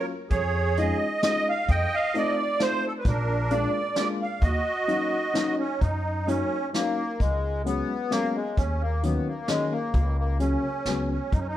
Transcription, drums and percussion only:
0, 0, Header, 1, 2, 480
1, 0, Start_track
1, 0, Key_signature, -6, "minor"
1, 0, Tempo, 459067
1, 321, Time_signature, 3, 2, 24, 8
1, 6079, Key_signature, 6, "major"
1, 12093, End_track
2, 0, Start_track
2, 0, Title_t, "Drums"
2, 316, Note_on_c, 9, 42, 34
2, 321, Note_on_c, 9, 36, 67
2, 421, Note_off_c, 9, 42, 0
2, 426, Note_off_c, 9, 36, 0
2, 805, Note_on_c, 9, 42, 44
2, 910, Note_off_c, 9, 42, 0
2, 1283, Note_on_c, 9, 38, 59
2, 1283, Note_on_c, 9, 42, 48
2, 1387, Note_off_c, 9, 38, 0
2, 1387, Note_off_c, 9, 42, 0
2, 1763, Note_on_c, 9, 36, 73
2, 1764, Note_on_c, 9, 42, 44
2, 1868, Note_off_c, 9, 36, 0
2, 1868, Note_off_c, 9, 42, 0
2, 2245, Note_on_c, 9, 42, 42
2, 2350, Note_off_c, 9, 42, 0
2, 2718, Note_on_c, 9, 38, 53
2, 2718, Note_on_c, 9, 42, 39
2, 2823, Note_off_c, 9, 38, 0
2, 2823, Note_off_c, 9, 42, 0
2, 3190, Note_on_c, 9, 36, 78
2, 3193, Note_on_c, 9, 42, 46
2, 3294, Note_off_c, 9, 36, 0
2, 3298, Note_off_c, 9, 42, 0
2, 3664, Note_on_c, 9, 42, 46
2, 3769, Note_off_c, 9, 42, 0
2, 4140, Note_on_c, 9, 38, 61
2, 4140, Note_on_c, 9, 42, 36
2, 4245, Note_off_c, 9, 38, 0
2, 4245, Note_off_c, 9, 42, 0
2, 4621, Note_on_c, 9, 36, 75
2, 4622, Note_on_c, 9, 42, 43
2, 4725, Note_off_c, 9, 36, 0
2, 4726, Note_off_c, 9, 42, 0
2, 5107, Note_on_c, 9, 42, 41
2, 5212, Note_off_c, 9, 42, 0
2, 5594, Note_on_c, 9, 38, 58
2, 5594, Note_on_c, 9, 42, 36
2, 5699, Note_off_c, 9, 38, 0
2, 5699, Note_off_c, 9, 42, 0
2, 6078, Note_on_c, 9, 42, 40
2, 6079, Note_on_c, 9, 36, 65
2, 6182, Note_off_c, 9, 42, 0
2, 6184, Note_off_c, 9, 36, 0
2, 6567, Note_on_c, 9, 42, 46
2, 6672, Note_off_c, 9, 42, 0
2, 7051, Note_on_c, 9, 38, 49
2, 7051, Note_on_c, 9, 42, 38
2, 7155, Note_off_c, 9, 38, 0
2, 7155, Note_off_c, 9, 42, 0
2, 7529, Note_on_c, 9, 36, 76
2, 7535, Note_on_c, 9, 42, 32
2, 7634, Note_off_c, 9, 36, 0
2, 7639, Note_off_c, 9, 42, 0
2, 8013, Note_on_c, 9, 42, 46
2, 8117, Note_off_c, 9, 42, 0
2, 8488, Note_on_c, 9, 38, 53
2, 8488, Note_on_c, 9, 42, 39
2, 8593, Note_off_c, 9, 38, 0
2, 8593, Note_off_c, 9, 42, 0
2, 8966, Note_on_c, 9, 36, 81
2, 8969, Note_on_c, 9, 42, 47
2, 9070, Note_off_c, 9, 36, 0
2, 9073, Note_off_c, 9, 42, 0
2, 9445, Note_on_c, 9, 42, 44
2, 9550, Note_off_c, 9, 42, 0
2, 9912, Note_on_c, 9, 38, 52
2, 9912, Note_on_c, 9, 42, 35
2, 10017, Note_off_c, 9, 38, 0
2, 10017, Note_off_c, 9, 42, 0
2, 10389, Note_on_c, 9, 42, 39
2, 10393, Note_on_c, 9, 36, 76
2, 10494, Note_off_c, 9, 42, 0
2, 10498, Note_off_c, 9, 36, 0
2, 10873, Note_on_c, 9, 42, 46
2, 10978, Note_off_c, 9, 42, 0
2, 11351, Note_on_c, 9, 38, 49
2, 11351, Note_on_c, 9, 42, 34
2, 11455, Note_off_c, 9, 38, 0
2, 11455, Note_off_c, 9, 42, 0
2, 11839, Note_on_c, 9, 42, 40
2, 11841, Note_on_c, 9, 36, 65
2, 11943, Note_off_c, 9, 42, 0
2, 11946, Note_off_c, 9, 36, 0
2, 12093, End_track
0, 0, End_of_file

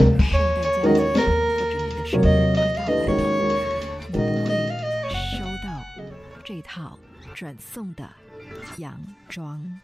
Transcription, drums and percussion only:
0, 0, Header, 1, 2, 480
1, 0, Start_track
1, 0, Tempo, 320171
1, 460, Time_signature, 3, 2, 24, 8
1, 14608, End_track
2, 0, Start_track
2, 0, Title_t, "Drums"
2, 289, Note_on_c, 9, 36, 77
2, 295, Note_on_c, 9, 49, 81
2, 439, Note_off_c, 9, 36, 0
2, 445, Note_off_c, 9, 49, 0
2, 937, Note_on_c, 9, 44, 55
2, 937, Note_on_c, 9, 51, 52
2, 1087, Note_off_c, 9, 44, 0
2, 1087, Note_off_c, 9, 51, 0
2, 1251, Note_on_c, 9, 51, 40
2, 1401, Note_off_c, 9, 51, 0
2, 1425, Note_on_c, 9, 51, 54
2, 1575, Note_off_c, 9, 51, 0
2, 1723, Note_on_c, 9, 51, 65
2, 1729, Note_on_c, 9, 38, 65
2, 1873, Note_off_c, 9, 51, 0
2, 1879, Note_off_c, 9, 38, 0
2, 2370, Note_on_c, 9, 44, 50
2, 2370, Note_on_c, 9, 51, 58
2, 2520, Note_off_c, 9, 44, 0
2, 2520, Note_off_c, 9, 51, 0
2, 2685, Note_on_c, 9, 51, 45
2, 2835, Note_off_c, 9, 51, 0
2, 2856, Note_on_c, 9, 51, 54
2, 3006, Note_off_c, 9, 51, 0
2, 3339, Note_on_c, 9, 51, 53
2, 3489, Note_off_c, 9, 51, 0
2, 3815, Note_on_c, 9, 44, 53
2, 3815, Note_on_c, 9, 51, 63
2, 3965, Note_off_c, 9, 44, 0
2, 3965, Note_off_c, 9, 51, 0
2, 4117, Note_on_c, 9, 51, 41
2, 4267, Note_off_c, 9, 51, 0
2, 4294, Note_on_c, 9, 51, 53
2, 4444, Note_off_c, 9, 51, 0
2, 4773, Note_on_c, 9, 51, 51
2, 4923, Note_off_c, 9, 51, 0
2, 5244, Note_on_c, 9, 44, 55
2, 5244, Note_on_c, 9, 51, 62
2, 5394, Note_off_c, 9, 44, 0
2, 5394, Note_off_c, 9, 51, 0
2, 5555, Note_on_c, 9, 51, 45
2, 5705, Note_off_c, 9, 51, 0
2, 5719, Note_on_c, 9, 44, 57
2, 5719, Note_on_c, 9, 51, 61
2, 5869, Note_off_c, 9, 44, 0
2, 5869, Note_off_c, 9, 51, 0
2, 6023, Note_on_c, 9, 51, 39
2, 6173, Note_off_c, 9, 51, 0
2, 6203, Note_on_c, 9, 51, 57
2, 6353, Note_off_c, 9, 51, 0
2, 6522, Note_on_c, 9, 38, 33
2, 6672, Note_off_c, 9, 38, 0
2, 6682, Note_on_c, 9, 44, 53
2, 6682, Note_on_c, 9, 51, 68
2, 6832, Note_off_c, 9, 44, 0
2, 6832, Note_off_c, 9, 51, 0
2, 7006, Note_on_c, 9, 51, 47
2, 7156, Note_off_c, 9, 51, 0
2, 7176, Note_on_c, 9, 51, 52
2, 7326, Note_off_c, 9, 51, 0
2, 7658, Note_on_c, 9, 51, 58
2, 7808, Note_off_c, 9, 51, 0
2, 7980, Note_on_c, 9, 38, 59
2, 8130, Note_off_c, 9, 38, 0
2, 8142, Note_on_c, 9, 44, 51
2, 8142, Note_on_c, 9, 51, 64
2, 8292, Note_off_c, 9, 44, 0
2, 8292, Note_off_c, 9, 51, 0
2, 8620, Note_on_c, 9, 51, 52
2, 8770, Note_off_c, 9, 51, 0
2, 9101, Note_on_c, 9, 51, 54
2, 9251, Note_off_c, 9, 51, 0
2, 9585, Note_on_c, 9, 44, 46
2, 9585, Note_on_c, 9, 51, 59
2, 9735, Note_off_c, 9, 44, 0
2, 9735, Note_off_c, 9, 51, 0
2, 9885, Note_on_c, 9, 51, 46
2, 10035, Note_off_c, 9, 51, 0
2, 10053, Note_on_c, 9, 51, 55
2, 10203, Note_off_c, 9, 51, 0
2, 10537, Note_on_c, 9, 51, 61
2, 10687, Note_off_c, 9, 51, 0
2, 10845, Note_on_c, 9, 38, 45
2, 10995, Note_off_c, 9, 38, 0
2, 11004, Note_on_c, 9, 44, 51
2, 11004, Note_on_c, 9, 51, 66
2, 11154, Note_off_c, 9, 44, 0
2, 11154, Note_off_c, 9, 51, 0
2, 11319, Note_on_c, 9, 51, 44
2, 11469, Note_off_c, 9, 51, 0
2, 11509, Note_on_c, 9, 47, 40
2, 11659, Note_off_c, 9, 47, 0
2, 11674, Note_on_c, 9, 47, 52
2, 11824, Note_off_c, 9, 47, 0
2, 11835, Note_on_c, 9, 47, 75
2, 11985, Note_off_c, 9, 47, 0
2, 14608, End_track
0, 0, End_of_file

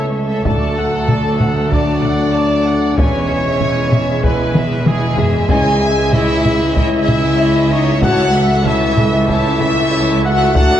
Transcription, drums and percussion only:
0, 0, Header, 1, 2, 480
1, 0, Start_track
1, 0, Tempo, 631579
1, 344, Time_signature, 4, 2, 24, 8
1, 8204, End_track
2, 0, Start_track
2, 0, Title_t, "Taiko and cinematic ensemble drums"
2, 340, Note_on_c, 9, 41, 100
2, 416, Note_off_c, 9, 41, 0
2, 822, Note_on_c, 9, 45, 64
2, 898, Note_off_c, 9, 45, 0
2, 1063, Note_on_c, 9, 45, 52
2, 1139, Note_off_c, 9, 45, 0
2, 1300, Note_on_c, 9, 41, 84
2, 1376, Note_off_c, 9, 41, 0
2, 1542, Note_on_c, 9, 45, 54
2, 1618, Note_off_c, 9, 45, 0
2, 2264, Note_on_c, 9, 41, 109
2, 2340, Note_off_c, 9, 41, 0
2, 2739, Note_on_c, 9, 45, 64
2, 2815, Note_off_c, 9, 45, 0
2, 2977, Note_on_c, 9, 45, 56
2, 3053, Note_off_c, 9, 45, 0
2, 3221, Note_on_c, 9, 41, 93
2, 3297, Note_off_c, 9, 41, 0
2, 3458, Note_on_c, 9, 47, 87
2, 3534, Note_off_c, 9, 47, 0
2, 3698, Note_on_c, 9, 47, 99
2, 3774, Note_off_c, 9, 47, 0
2, 3934, Note_on_c, 9, 43, 103
2, 4010, Note_off_c, 9, 43, 0
2, 4174, Note_on_c, 9, 41, 102
2, 4250, Note_off_c, 9, 41, 0
2, 4657, Note_on_c, 9, 45, 64
2, 4733, Note_off_c, 9, 45, 0
2, 4904, Note_on_c, 9, 45, 57
2, 4980, Note_off_c, 9, 45, 0
2, 5139, Note_on_c, 9, 41, 88
2, 5215, Note_off_c, 9, 41, 0
2, 5381, Note_on_c, 9, 45, 54
2, 5457, Note_off_c, 9, 45, 0
2, 6097, Note_on_c, 9, 41, 110
2, 6173, Note_off_c, 9, 41, 0
2, 6577, Note_on_c, 9, 45, 69
2, 6653, Note_off_c, 9, 45, 0
2, 6813, Note_on_c, 9, 45, 61
2, 6889, Note_off_c, 9, 45, 0
2, 7057, Note_on_c, 9, 41, 96
2, 7133, Note_off_c, 9, 41, 0
2, 7295, Note_on_c, 9, 45, 57
2, 7371, Note_off_c, 9, 45, 0
2, 8018, Note_on_c, 9, 41, 119
2, 8094, Note_off_c, 9, 41, 0
2, 8204, End_track
0, 0, End_of_file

